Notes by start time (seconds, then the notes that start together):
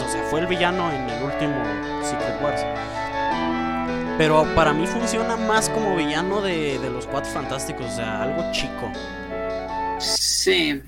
Already playing: A2 C#4 E4 A4
0.00 C#5
0.34 C#4 C#5 E5
0.53 D5 F#5, tambourine
0.71 E5 G5, tambourine
0.90 tambourine
1.05 D3 D4 A4, tambourine
1.09 D3 D4 D5 F#5
1.28 C#5 E5
1.46 A4 C#5
1.64 B4 D5, tambourine
1.82 D4 A4 D5, tambourine
2.01 D5 F#5, tambourine
2.17 A2 C#3 E4 A4 C#5, tambourine
2.21 A2 C#4 E5
2.38 D5 F#5
2.76 E5 G5, tambourine
2.94 C#4 E5 A5, tambourine
3.13 C#5 A5, tambourine
3.28 E3 B3 E4 G4 G5 B5, tambourine
3.51 E5 G5
3.86 G4 B4, tambourine
4.06 A4 C#5, tambourine
4.24 G4 B4, tambourine
4.40 F#3 A3 C#4 F#4 A4, tambourine
4.44 A3 F#4
4.62 A4 C#5
4.81 B4 D5
4.99 C#5 E5, tambourine
5.18 A3 C#5 F#5, tambourine
5.37 C#5 E5, tambourine
5.53 D3 F#3 A3 D4 F#4 A4 D5, tambourine
5.94 D3
6.13 F#3, tambourine
6.32 tambourine
6.51 A3, tambourine
6.69 A2 C#4 E4 B4, tambourine
6.74 A4
7.07 A3 C#4 E4 C#5 D5
7.26 tambourine
7.35 E5
7.44 A3 C#4 E4 F#4 G5, tambourine
7.72 F#5
7.81 G2 B3 G4 E5, tambourine
8.18 B3 D4 G4 E5
8.38 tambourine
8.56 B3 D4 G4 D5 D#5, tambourine
8.93 F#2 C#4 A4 C#5, tambourine
9.29 C#4 F#4 A4 E5
9.50 tambourine
9.59 F#5
9.67 C#4 F#4 A4 A5, tambourine
9.97 F#5
10.05 A2 C#4 A4 E5, tambourine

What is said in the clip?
O sea, fue el villano en el último Secret Wars. Pero para mí funciona más como villano de, los cuatro fantásticos, o sea, algo chico. Sí.